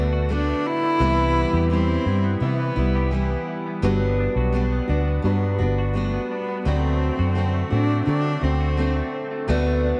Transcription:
Already playing: fingered electric bass D2, clean electric guitar F#3 A3 D4 F#4, steel-string acoustic guitar A3 B3 F#4, felt piano B3 A4 D5
0.13 clean electric guitar F#4
0.29 steel-string acoustic guitar D3 A3 B3 F#4, clean electric guitar D4, cello D4
0.48 clean electric guitar A3
0.66 clean electric guitar D4, cello E4
0.83 clean electric guitar A3
0.99 fingered electric bass C2, steel-string acoustic guitar C3 E3 G3 B3 E4, clean electric guitar E3, felt piano C4 B4 E5
1.19 clean electric guitar B3
1.36 clean electric guitar E4
1.53 fingered electric bass E2, clean electric guitar G4
1.70 steel-string acoustic guitar E3 G3 E4, cello C4, clean electric guitar E4
2.05 fingered electric bass G2, steel-string acoustic guitar G3 E4, clean electric guitar E4
2.24 clean electric guitar B3
2.40 fingered electric bass C3, steel-string acoustic guitar E3 G3 B3 E4, clean electric guitar E3, felt piano B3 B4 E5, cello B3
2.60 clean electric guitar B3
2.76 fingered electric bass C2, steel-string acoustic guitar G3 B3 E4, clean electric guitar E4
2.95 clean electric guitar G4
3.11 steel-string acoustic guitar E3 G3 B3 E4, clean electric guitar E4
3.30 clean electric guitar B3
3.48 clean electric guitar E4
3.66 clean electric guitar B3
3.82 fingered electric bass G1, clean electric guitar F#3, felt piano G3 F#4 B4, steel-string acoustic guitar G3 B3 D4 F#4
4.01 clean electric guitar B3
4.19 clean electric guitar D4
4.36 fingered electric bass B1, clean electric guitar F#4
4.52 steel-string acoustic guitar G3 B3 D4 F#4, clean electric guitar D4
4.72 clean electric guitar B3
4.88 fingered electric bass D2, steel-string acoustic guitar B3 D4 F#4, clean electric guitar D4
5.07 clean electric guitar B3
5.22 fingered electric bass G2, clean electric guitar F#3, steel-string acoustic guitar G3 B3 D4 F#4, felt piano G3 F#4 B4
5.43 clean electric guitar B3
5.58 fingered electric bass G1, steel-string acoustic guitar B3 D4 F#4, clean electric guitar D4
5.78 clean electric guitar F#4
5.93 steel-string acoustic guitar G3 B3 D4 F#4, clean electric guitar D4
5.98 cello A3
6.14 clean electric guitar B3
6.31 cello B3, clean electric guitar D4
6.49 clean electric guitar B3
6.65 fingered electric bass D2, steel-string acoustic guitar D3 A3 C4 F#4, clean electric guitar F#3, felt piano C4 F#4 D5, cello C4
6.84 clean electric guitar A3
7.01 clean electric guitar C4
7.19 fingered electric bass F#2, clean electric guitar F#4
7.35 steel-string acoustic guitar D3 A3 C4 F#4, clean electric guitar C4
7.54 clean electric guitar A3
7.70 fingered electric bass A2, steel-string acoustic guitar A3 C4 F#4, clean electric guitar C4, cello D4
7.89 clean electric guitar A3
8.06 steel-string acoustic guitar D3 A3 C4 F#4, fingered electric bass D3, clean electric guitar F#3, felt piano C4 F#4 A4, cello D4
8.24 clean electric guitar A3
8.41 fingered electric bass D2, steel-string acoustic guitar A3 C4 F#4, clean electric guitar C4, cello C4
8.60 clean electric guitar F#4
8.77 steel-string acoustic guitar D3 A3 C4 F#4, clean electric guitar C4
8.96 clean electric guitar A3
9.14 clean electric guitar C4
9.31 clean electric guitar A3
9.47 fingered electric bass D2, steel-string acoustic guitar D3 A3 B3 F#4, clean electric guitar A3, felt piano B3 A4 D5
9.66 clean electric guitar A3
9.84 clean electric guitar D4

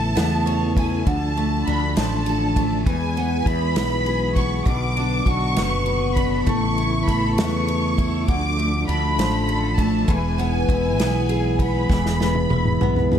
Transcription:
Already playing: fretless electric bass A1, tonewheel organ C#3 E3 A3 B3 E4, steel-string acoustic guitar A3 E4 A4, violin section A5
0.15 fretless electric bass E2, steel-string acoustic guitar B3, snare, ride
0.46 steel-string acoustic guitar C#5, ride
0.76 steel-string acoustic guitar E4, violin section G#5, kick, ride
1.06 fretless electric bass D2, steel-string acoustic guitar D3, tonewheel organ F3 D4, violin section A5, kick, ride
1.37 steel-string acoustic guitar A3, ride
1.67 fretless electric bass D2, steel-string acoustic guitar D4, violin section B5, ride
1.96 fretless electric bass A1, steel-string acoustic guitar F3, violin section A5, snare, ride
2.26 steel-string acoustic guitar A4, ride
2.56 steel-string acoustic guitar A3, kick, ride
2.86 fretless electric bass E2, tonewheel organ E3 G#3 B3, steel-string acoustic guitar E3, violin section G#5, kick, ride
3.17 steel-string acoustic guitar B3, ride
3.45 fretless electric bass E2, steel-string acoustic guitar E4, violin section B5, kick, ride
3.76 fretless electric bass B1, steel-string acoustic guitar B3, snare, ride
4.06 steel-string acoustic guitar G#4, ride
4.35 steel-string acoustic guitar B3, violin section C#6, kick, ride
4.65 fretless electric bass B1, steel-string acoustic guitar B2, tonewheel organ D3 F#3, violin section D6, kick, ride
4.97 steel-string acoustic guitar D4, ride
5.25 fretless electric bass B1, steel-string acoustic guitar F#4, violin section C#6, kick, ride
5.56 fretless electric bass F#1, steel-string acoustic guitar B3, snare, ride
5.86 steel-string acoustic guitar B4, ride
6.15 steel-string acoustic guitar D4, violin section B5, kick, ride
6.46 fretless electric bass A1, tonewheel organ C#3 E3 A3 E4, steel-string acoustic guitar A3, violin section C#6, kick, ride
6.78 steel-string acoustic guitar E4, ride
7.08 fretless electric bass A1, steel-string acoustic guitar A4, violin section B5, kick, ride
7.38 fretless electric bass E2, steel-string acoustic guitar B3, violin section C#6, snare, ride
7.67 steel-string acoustic guitar C#5, ride
7.98 steel-string acoustic guitar E4, kick, ride
8.27 fretless electric bass D2, steel-string acoustic guitar D3, tonewheel organ F3 D4, violin section D6, kick, ride
8.57 steel-string acoustic guitar A3, ride
8.88 fretless electric bass D2, steel-string acoustic guitar D4, violin section B5, ride
9.18 fretless electric bass A1, steel-string acoustic guitar F3, snare, ride
9.47 steel-string acoustic guitar A4, ride
9.77 steel-string acoustic guitar A3, violin section A5, kick, ride
10.08 fretless electric bass E1, steel-string acoustic guitar E3, tonewheel organ E3 G#3 B3, violin section G#5, kick, ride
10.38 steel-string acoustic guitar B3, ride
10.69 fretless electric bass E1, steel-string acoustic guitar E4, kick, ride
10.99 fretless electric bass B1, steel-string acoustic guitar B3, snare, ride
11.29 steel-string acoustic guitar G#4, ride
11.59 steel-string acoustic guitar B3, violin section B5, kick, ride
11.89 fretless electric bass E1, steel-string acoustic guitar E3, kick, snare
12.06 snare
12.20 steel-string acoustic guitar B3, snare
12.35 high tom
12.50 fretless electric bass E1, steel-string acoustic guitar E4, high tom
12.65 mid tom
12.81 fretless electric bass B1, steel-string acoustic guitar B3, mid tom
12.96 mid tom
13.12 steel-string acoustic guitar G#4, mid tom

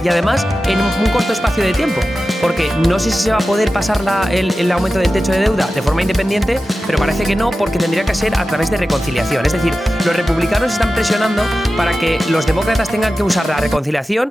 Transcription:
Already playing: fm electric piano G3 B3 D4 B4, ambient pad B4 D5 G5 D6
0.09 analog synth bass D2, fm electric piano B4 D5, muted clean electric guitar stroke, snare
0.23 analog synth bass D2, clean electric guitar A3, fm electric piano E5, high tom
0.37 analog synth bass G2, clean electric guitar G3, tenor saxophone D4, fm electric piano D5 F5, mid tom
0.50 fm electric piano E5 G5, floor tom
0.63 analog synth bass A#1, fm electric piano F3 C4 D4 A#4, clean electric guitar A#3, tenor saxophone F4, ambient pad A#4 D5 F5 C6, kick, crash
0.78 closed hi-hat
0.92 muted clean electric guitar stroke, closed hi-hat
1.06 analog synth bass A1, clean electric guitar A3, tenor saxophone F4, kick, closed hi-hat
1.19 clean electric guitar G3, snare
1.33 closed hi-hat
1.47 analog synth bass A#1, tenor saxophone D4, muted clean electric guitar stroke, kick, closed hi-hat
1.61 clean electric guitar A3, closed hi-hat
1.74 tenor saxophone C4, muted clean electric guitar stroke, kick, closed hi-hat
1.88 closed hi-hat
2.02 analog synth bass C2, clean electric guitar A#3, kick, closed hi-hat
2.16 clean electric guitar G3, tenor saxophone C4, closed hi-hat
2.29 snare
2.43 clean electric guitar A3, closed hi-hat
2.57 analog synth bass B1, tenor saxophone D4, muted clean electric guitar stroke, open hi-hat
2.70 clean electric guitar A#3, closed hi-hat
2.83 analog synth bass A#1, fm electric piano F3 C4 D4 F4, clean electric guitar A#3, ambient pad A#5, kick, closed hi-hat
2.98 closed hi-hat
3.12 clean electric guitar C4, closed hi-hat
3.26 analog synth bass A1, muted clean electric guitar stroke, closed hi-hat
3.40 muted clean electric guitar stroke, snare
3.53 closed hi-hat
3.67 analog synth bass A#1, clean electric guitar C4, kick, closed hi-hat
3.81 clean electric guitar A3, closed hi-hat
3.95 muted clean electric guitar stroke, kick, closed hi-hat
4.08 clean electric guitar A#3, closed hi-hat
4.22 analog synth bass C2, clean electric guitar A#3, closed hi-hat
4.36 closed hi-hat
4.50 muted clean electric guitar stroke, snare
4.64 closed hi-hat
4.77 analog synth bass A#1, clean electric guitar A3, open hi-hat
4.91 clean electric guitar A#3, closed hi-hat
5.04 analog synth bass A1, fm electric piano G3 C4 E4 A4, clean electric guitar A3, ambient pad A4 E5 G5 C6, kick, closed hi-hat
5.19 closed hi-hat
5.32 muted clean electric guitar stroke, closed hi-hat
5.46 analog synth bass G1, clean electric guitar G3, kick, closed hi-hat
5.60 clean electric guitar G3, snare
5.74 closed hi-hat
5.87 analog synth bass A1, muted clean electric guitar stroke, kick, closed hi-hat
6.01 clean electric guitar A3, closed hi-hat
6.14 muted clean electric guitar stroke, kick, closed hi-hat
6.29 closed hi-hat
6.42 analog synth bass C2, clean electric guitar C4, kick, closed hi-hat
6.56 clean electric guitar G3, closed hi-hat
6.70 snare
6.84 clean electric guitar A3, closed hi-hat
6.96 analog synth bass E1, fm electric piano G3 D4 E4 B4, ambient pad B4 D6, muted clean electric guitar stroke, kick, open hi-hat
7.11 clean electric guitar B3, closed hi-hat
7.25 clean electric guitar B3, closed hi-hat
7.39 closed hi-hat
7.52 clean electric guitar D4, closed hi-hat
7.66 analog synth bass G1, muted clean electric guitar stroke, closed hi-hat
7.80 muted clean electric guitar stroke, snare
7.94 closed hi-hat
8.07 analog synth bass E1, clean electric guitar D4, kick, closed hi-hat
8.21 clean electric guitar A3, closed hi-hat
8.35 muted clean electric guitar stroke, kick, closed hi-hat
8.49 clean electric guitar B3, closed hi-hat
8.62 analog synth bass G1, clean electric guitar B3, closed hi-hat
8.76 closed hi-hat
8.90 analog synth bass A1, muted clean electric guitar stroke, snare
9.04 closed hi-hat
9.17 analog synth bass B1, clean electric guitar A3, tenor saxophone E4, open hi-hat
9.31 clean electric guitar B3, closed hi-hat
9.44 analog synth bass A#1, fm electric piano A#3 D4 F4 C5, ambient pad A#3 D5 F5 C6, clean electric guitar A#3, tenor saxophone F4, kick, closed hi-hat
9.59 closed hi-hat
9.72 muted clean electric guitar stroke, closed hi-hat
9.80 tenor saxophone G4
9.86 analog synth bass A1, clean electric guitar A3, tenor saxophone F4, kick, closed hi-hat
10.00 clean electric guitar G3, snare
10.14 closed hi-hat
10.27 analog synth bass A#1, tenor saxophone E4, muted clean electric guitar stroke, kick, closed hi-hat
10.41 clean electric guitar A3, closed hi-hat
10.55 tenor saxophone F4, muted clean electric guitar stroke, kick, closed hi-hat
10.69 closed hi-hat
10.82 analog synth bass C2, clean electric guitar A#3, kick, closed hi-hat
10.96 clean electric guitar G3, closed hi-hat
11.10 snare
11.24 clean electric guitar A3, closed hi-hat
11.38 analog synth bass B1, tenor saxophone G4, muted clean electric guitar stroke, open hi-hat
11.51 clean electric guitar A#3, closed hi-hat
11.64 analog synth bass A#1, fm electric piano A#3 D4 F4 A4, clean electric guitar A#3, tenor saxophone A4, kick, closed hi-hat
11.79 closed hi-hat
11.92 clean electric guitar C4, closed hi-hat
12.07 analog synth bass A1, muted clean electric guitar stroke, closed hi-hat
12.20 muted clean electric guitar stroke, snare
12.34 closed hi-hat
12.48 analog synth bass A#1, clean electric guitar C4, kick, closed hi-hat
12.62 clean electric guitar A3, closed hi-hat
12.75 muted clean electric guitar stroke, kick, closed hi-hat
12.89 clean electric guitar A#3, closed hi-hat
13.02 analog synth bass C2, clean electric guitar A#3, closed hi-hat
13.17 closed hi-hat
13.30 muted clean electric guitar stroke, snare
13.44 closed hi-hat
13.58 analog synth bass A#1, clean electric guitar A3, open hi-hat
13.71 clean electric guitar A#3, closed hi-hat

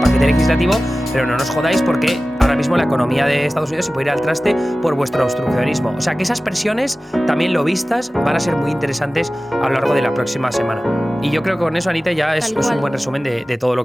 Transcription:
Already playing: string section D#3 B3 C#4 F#4, grand piano B3 D#4 F4 F#4 B4 C#5 D#5
0.05 fingered electric bass B1, grand piano B1 B2 B3 D#4 C#5, pedal steel guitar D#4, kick, closed hi-hat
0.39 closed hi-hat
0.72 cross-stick, closed hi-hat
1.06 closed hi-hat
1.39 pedal steel guitar D#4, closed hi-hat
1.73 grand piano B3 D#4 C#5, closed hi-hat
2.07 cross-stick, closed hi-hat
2.40 grand piano B3 D#4 C#5, kick, closed hi-hat
2.75 grand piano G#1 G#2 F#3 B3 G#4
2.79 grand piano D#4
3.11 grand piano D#4 F#4 B4
3.80 grand piano A#4
4.12 grand piano D#4 F#4 B4
4.44 grand piano F#3 B3 G#4 C#5
4.48 grand piano F#4
5.13 grand piano F#4 B4 D#5
5.46 grand piano G#1 G#2 F#3 B3 G#4
7.13 grand piano F#3 B3 D#4
8.14 grand piano A#1 A#2 G#3 C#4 F4 G#4 A#4
8.48 grand piano C#4 F4 A#4
9.16 grand piano G#4
9.52 grand piano C#4 F4 A#4
9.83 grand piano G#3 C#4 F4 G#4 B4
10.54 grand piano F4 G#4 C#5
10.84 grand piano A#1 A#2 G#3 C#4 A#4
12.55 grand piano G#3 C#4 A#4

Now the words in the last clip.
paquete legislativo, pero no nos jodáis porque ahora mismo la economía de Estados Unidos se puede ir al traste por vuestro obstruccionismo. O sea que esas presiones, también lo vistas, van a ser muy interesantes a lo largo de la próxima semana. Y yo creo que con eso, Anita, ya es, un buen resumen de, todo lo